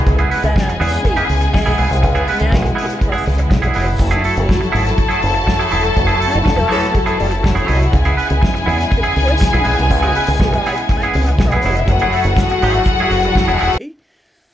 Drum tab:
HH |xxox-xoxxxox-xox|xxox-xoxxxox-xox|xxox-xoxxxox-xox|xxox-xoxxxox-xox|
SD |----o-------o---|----o-------o---|----o--o----o---|----o--o----o---|
BD |o---o---o---o---|o---o---o---o---|o---o---o---o---|o---o---o---o---|

HH |xxox-xoxxxox-xox|xxox-xoxxxox-xox|xxox-xoxxxox-xox|
SD |----o--o----o---|----o-------o---|----o-------o---|
BD |o---o---o---o---|o---o---o---o---|o---o---o---o---|